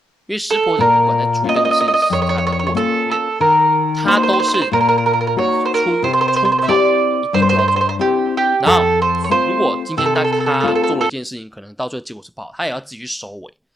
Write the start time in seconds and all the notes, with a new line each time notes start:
0.50 A4
0.78 A#2 A#4
1.44 A#3 C#4 F4
1.49 D#5
1.56 D#5
1.65 D#5
1.71 D#5
1.81 D#5
1.88 D#5
1.94 D#5
2.02 D#5
2.10 F2 C#5
2.22 C#5
2.29 C#5
2.38 C#5
2.47 C#5
2.52 C#5
2.59 C#5
2.67 C#5
2.75 A#3 C#4 F4 A4
3.11 A4
3.40 D#3 A#4
4.05 A#3 D#4 F#4 C5
4.17 C5
4.23 C5
4.33 C5
4.40 C5
4.48 C5
4.54 C5
4.62 C5
4.72 A#2 A#4
4.80 A#4
4.89 A#4
4.98 A#4
5.06 A#4
5.13 A#4
5.21 A#4
5.27 A#4
5.36 A#3 D#4 F#4 C#5
5.66 C5
5.74 A#4
6.02 C3 C5
6.13 C5
6.21 C5
6.28 C5
6.36 C5
6.45 C5
6.52 C5
6.58 C5
6.63 E5
6.68 C4 E4 G4 D5
7.33 G2 C5
7.42 C5
7.49 C5
7.58 C5
7.68 C5
7.76 C5
7.81 C5
7.89 C5
7.99 C4 E4 G4
8.37 G4
8.65 F2 A4
9.02 C5
9.24 C#5
9.30 A3 C4 F4 C5
9.97 C3 A4
10.06 A4
10.15 A4
10.24 A4
10.32 A4
10.40 A4
10.46 A4
10.54 A4
10.60 A3 C4 F4 A4
10.68 A4
10.75 A4
10.83 A4
11.01 A4